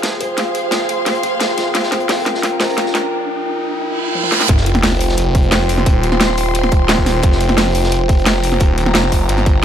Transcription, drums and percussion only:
0.03 snare medium
0.03 snare loud
0.03 closed hi-hat medium
0.21 closed hi-hat medium
0.37 snare medium
0.37 closed hi-hat medium
0.55 closed hi-hat medium
0.71 snare loud
0.71 snare medium
0.71 closed hi-hat medium
0.71 closed hi-hat loud
0.89 closed hi-hat medium
1.06 snare medium
1.06 closed hi-hat medium
1.15 closed hi-hat soft
1.23 closed hi-hat medium
1.40 snare loud
1.40 snare medium
1.40 closed hi-hat medium
1.58 snare soft
1.58 closed hi-hat medium
1.74 snare medium
1.74 closed hi-hat medium
1.83 snare soft
1.92 snare medium
1.92 closed hi-hat medium
2.00 closed hi-hat soft
2.08 snare medium
2.08 snare loud
2.08 closed hi-hat medium
2.08 open hi-hat medium
2.26 snare medium
2.26 closed hi-hat medium
2.35 snare soft
2.43 snare medium
2.43 closed hi-hat medium
2.60 snare loud
2.60 snare medium
2.60 closed hi-hat medium
2.60 open hi-hat medium
2.77 snare medium
2.77 closed hi-hat medium
2.86 snare soft
2.95 snare medium
2.95 closed hi-hat medium
4.15 high tom medium
4.23 high tom medium
4.32 snare medium
4.41 snare medium
4.49 kick loud
4.49 closed hi-hat medium
4.49 closed hi-hat loud
4.57 snare soft
4.66 closed hi-hat medium
4.75 snare medium
4.75 closed hi-hat soft
4.83 snare loud
4.83 closed hi-hat loud
4.83 open hi-hat medium
4.92 snare soft
5.00 closed hi-hat medium
5.00 open hi-hat medium
5.09 snare soft
5.18 closed hi-hat loud
5.18 closed hi-hat medium
5.35 kick loud
5.35 closed hi-hat medium
5.43 closed hi-hat soft
5.51 snare loud
5.51 closed hi-hat medium
5.51 closed hi-hat loud
5.69 closed hi-hat medium
5.69 open hi-hat medium
5.78 snare medium
5.86 kick loud
5.86 closed hi-hat medium
6.03 closed hi-hat medium
6.12 snare medium
6.21 snare loud
6.21 closed hi-hat loud
6.21 closed hi-hat medium
6.29 snare soft
6.37 closed hi-hat medium
6.37 open hi-hat medium
6.55 closed hi-hat medium
6.55 closed hi-hat loud
6.63 snare soft
6.63 closed hi-hat soft
6.71 kick loud
6.71 closed hi-hat medium
6.89 snare loud
6.89 closed hi-hat medium
6.98 kick medium
7.06 snare soft
7.06 snare medium
7.06 closed hi-hat medium
7.06 open hi-hat medium
7.23 kick loud
7.23 closed hi-hat medium
7.32 snare soft
7.41 closed hi-hat medium
7.49 snare medium
7.49 closed hi-hat soft
7.57 snare loud
7.57 closed hi-hat medium
7.57 open hi-hat medium
7.66 snare soft
7.74 closed hi-hat medium
7.74 open hi-hat medium
7.84 snare soft
7.92 closed hi-hat medium
8.09 kick loud
8.09 closed hi-hat medium
8.18 closed hi-hat soft
8.26 snare loud
8.26 closed hi-hat medium
8.44 closed hi-hat medium
8.44 open hi-hat medium
8.52 snare medium
8.60 kick loud
8.60 closed hi-hat medium
8.78 closed hi-hat medium
8.86 snare medium
8.94 snare loud
8.94 closed hi-hat loud
8.94 closed hi-hat medium
9.03 snare soft
9.12 kick medium
9.12 closed hi-hat medium
9.12 open hi-hat medium
9.29 closed hi-hat medium
9.37 snare soft
9.37 closed hi-hat soft
9.46 kick loud
9.46 closed hi-hat medium

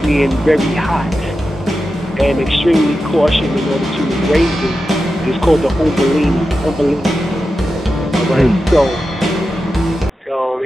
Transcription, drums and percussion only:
0.04 kick loud
0.04 open hi-hat medium
0.31 kick medium
0.31 open hi-hat soft
0.57 snare loud
0.57 open hi-hat medium
0.84 kick medium
0.84 open hi-hat soft
1.12 kick loud
1.12 open hi-hat medium
1.39 kick medium
1.39 open hi-hat soft
1.66 snare loud
1.66 open hi-hat medium
1.94 open hi-hat soft
2.20 kick loud
2.20 open hi-hat medium
2.46 kick medium
2.46 open hi-hat soft
2.73 snare loud
2.73 open hi-hat medium
3.00 open hi-hat soft
3.28 kick loud
3.28 snare medium
3.42 snare medium
3.56 snare medium
3.69 snare medium
3.82 snare medium
3.96 snare medium
4.09 snare medium
4.22 snare medium
4.35 kick medium
4.35 crash loud
4.88 snare loud
4.88 open hi-hat medium
5.42 kick loud
5.42 open hi-hat medium
5.70 kick medium
5.84 snare soft
5.97 snare loud
5.97 open hi-hat medium
6.24 kick medium
6.51 kick loud
6.51 open hi-hat medium
7.04 snare loud
7.04 open hi-hat medium
7.58 kick medium
7.58 open hi-hat medium
7.86 kick medium
8.13 snare loud
8.13 open hi-hat medium
8.40 kick medium
8.67 kick loud
8.67 crash medium
9.21 snare loud
9.21 open hi-hat medium
9.74 kick loud
9.74 open hi-hat medium
10.02 kick medium

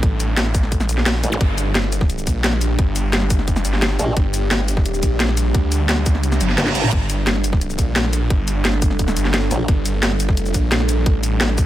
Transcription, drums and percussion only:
0.03 kick loud
0.03 closed hi-hat medium
0.20 closed hi-hat medium
0.20 shaker medium
0.37 snare loud
0.37 closed hi-hat medium
0.46 snare soft
0.55 kick loud
0.55 closed hi-hat medium
0.55 shaker medium
0.63 snare soft
0.72 kick medium
0.72 closed hi-hat medium
0.72 shaker soft
0.80 snare medium
0.80 shaker soft
0.89 closed hi-hat medium
0.89 shaker medium
0.98 snare soft
1.06 snare loud
1.06 closed hi-hat medium
1.24 snare soft
1.24 closed hi-hat medium
1.24 shaker medium
1.41 kick loud
1.41 closed hi-hat medium
1.58 closed hi-hat medium
1.58 shaker medium
1.75 snare loud
1.75 closed hi-hat medium
1.84 snare soft
1.92 closed hi-hat medium
1.92 shaker medium
2.01 kick loud
2.01 snare soft
2.10 closed hi-hat medium
2.10 shaker soft
2.18 shaker soft
2.27 kick medium
2.27 closed hi-hat medium
2.27 shaker medium
2.44 snare loud
2.44 closed hi-hat medium
2.53 snare soft
2.61 closed hi-hat medium
2.61 shaker medium
2.79 kick loud
2.79 closed hi-hat medium
2.96 closed hi-hat medium
2.96 shaker medium
3.13 snare loud
3.13 closed hi-hat medium
3.22 snare soft
3.30 kick loud
3.30 closed hi-hat medium
3.30 shaker medium
3.39 snare soft
3.48 kick medium
3.48 closed hi-hat medium
3.48 shaker soft
3.56 snare medium
3.56 shaker soft
3.65 closed hi-hat medium
3.65 shaker medium
3.74 snare soft
3.82 snare loud
3.82 closed hi-hat medium
3.99 snare soft
3.99 closed hi-hat loud
3.99 shaker medium
4.17 kick loud
4.17 closed hi-hat medium
4.34 closed hi-hat loud
4.34 shaker medium
4.51 snare loud
4.51 closed hi-hat medium
4.60 snare soft
4.68 closed hi-hat loud
4.68 shaker medium
4.77 kick loud
4.77 snare soft
4.86 closed hi-hat medium
4.86 shaker soft
4.94 shaker soft
5.03 kick medium
5.03 closed hi-hat medium
5.03 shaker medium
5.20 snare loud
5.20 closed hi-hat medium
5.29 snare soft
5.37 closed hi-hat loud
5.37 shaker medium
5.55 kick loud
5.55 closed hi-hat medium
5.72 closed hi-hat loud
5.72 shaker medium
5.89 snare loud
5.89 closed hi-hat medium
5.98 snare soft
6.06 kick loud
6.06 closed hi-hat loud
6.06 shaker medium
6.15 snare soft
6.24 closed hi-hat medium
6.24 shaker soft
6.32 snare medium
6.32 shaker soft
6.41 closed hi-hat loud
6.41 high tom medium
6.41 shaker medium
6.49 snare soft
6.58 snare loud
6.58 closed hi-hat medium
6.58 mid tom medium
6.67 snare medium
6.75 snare soft
6.75 closed hi-hat loud
6.75 shaker medium
6.84 mid tom medium
6.92 kick loud
6.92 closed hi-hat medium
7.10 closed hi-hat loud
7.10 shaker medium
7.27 snare loud
7.27 closed hi-hat medium
7.36 snare soft
7.44 closed hi-hat loud
7.44 shaker medium
7.53 kick loud
7.53 snare soft
7.61 closed hi-hat medium
7.61 shaker soft
7.70 shaker soft
7.79 kick medium
7.79 closed hi-hat medium
7.79 shaker medium
7.96 snare loud
7.96 closed hi-hat medium
8.05 snare medium
8.13 closed hi-hat loud
8.13 shaker medium
8.30 kick loud
8.30 closed hi-hat medium
8.48 closed hi-hat loud
8.48 shaker medium
8.65 snare loud
8.65 closed hi-hat medium
8.73 snare soft
8.82 kick loud
8.82 closed hi-hat medium
8.82 shaker medium
8.91 snare soft
8.99 kick medium
8.99 closed hi-hat medium
8.99 shaker soft
9.08 snare medium
9.08 shaker soft
9.17 closed hi-hat medium
9.17 shaker medium
9.25 snare soft
9.34 snare loud
9.34 closed hi-hat medium
9.51 snare soft
9.51 closed hi-hat loud
9.51 shaker medium
9.68 kick loud
9.68 closed hi-hat medium
9.86 closed hi-hat medium
9.86 shaker medium
10.03 snare loud
10.03 closed hi-hat medium
10.11 snare soft
10.20 closed hi-hat medium
10.20 shaker medium
10.29 kick loud
10.29 snare soft
10.37 closed hi-hat medium
10.37 shaker soft
10.46 shaker soft
10.54 kick medium
10.54 closed hi-hat medium
10.54 shaker medium
10.72 snare loud
10.72 closed hi-hat medium
10.80 snare medium
10.89 closed hi-hat loud
10.89 shaker medium
11.06 kick loud
11.06 closed hi-hat medium
11.23 closed hi-hat medium
11.23 shaker medium
11.41 snare loud
11.41 closed hi-hat medium
11.49 snare soft
11.58 kick loud
11.58 closed hi-hat medium
11.58 shaker medium

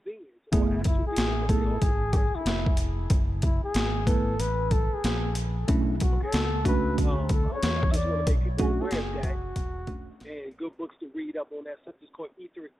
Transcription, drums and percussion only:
0.53 kick loud
0.53 closed hi-hat medium
0.84 kick medium
0.84 closed hi-hat medium
1.16 snare loud
1.16 closed hi-hat medium
1.49 kick medium
1.49 closed hi-hat medium
1.82 kick medium
1.82 closed hi-hat medium
2.13 kick loud
2.13 closed hi-hat medium
2.46 snare medium
2.46 closed hi-hat medium
2.66 kick medium
2.77 closed hi-hat medium
3.10 kick loud
3.10 closed hi-hat medium
3.42 kick medium
3.42 closed hi-hat medium
3.74 snare loud
3.74 closed hi-hat medium
4.07 kick medium
4.07 closed hi-hat medium
4.40 closed hi-hat medium
4.71 kick medium
4.71 closed hi-hat medium
5.04 snare medium
5.04 closed hi-hat medium
5.35 closed hi-hat medium
5.68 kick loud
5.68 closed hi-hat medium
6.00 kick medium
6.00 closed hi-hat medium
6.32 snare loud
6.32 closed hi-hat medium
6.65 kick medium
6.65 closed hi-hat medium
6.98 kick medium
6.98 closed hi-hat medium
7.29 kick medium
7.29 closed hi-hat medium
7.63 snare medium
7.63 closed hi-hat medium
7.83 kick medium
7.94 closed hi-hat medium
8.27 kick loud
8.27 closed hi-hat medium
8.58 kick medium
8.58 closed hi-hat medium
8.91 snare loud
8.91 closed hi-hat medium
9.23 kick medium
9.23 closed hi-hat medium
9.56 kick medium
9.56 closed hi-hat medium
9.87 kick loud
9.87 closed hi-hat medium
10.20 snare medium
10.20 closed hi-hat medium
10.51 closed hi-hat medium
10.73 closed hi-hat medium

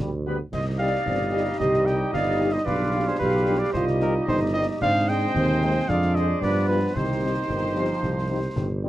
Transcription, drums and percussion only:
0.53 concert bass drum medium
0.53 snare medium
0.53 crash soft
1.06 concert bass drum medium
1.06 snare medium
1.60 concert bass drum medium
1.60 snare medium
1.74 snare medium
1.87 snare soft
2.14 concert bass drum medium
2.14 snare medium
2.67 concert bass drum medium
2.67 snare medium
3.20 concert bass drum medium
3.20 snare medium
3.74 concert bass drum medium
3.74 snare medium
3.87 snare medium
4.00 snare medium
4.28 concert bass drum medium
4.28 snare medium
4.81 concert bass drum medium
4.81 snare medium
4.81 crash soft
5.35 concert bass drum medium
5.35 snare medium
5.89 concert bass drum medium
5.89 snare medium
6.02 snare medium
6.16 snare soft
6.42 concert bass drum medium
6.42 snare medium
6.95 concert bass drum medium
6.95 snare medium
7.49 concert bass drum medium
7.49 snare medium
8.03 concert bass drum medium
8.03 snare medium
8.56 concert bass drum medium
8.56 snare medium

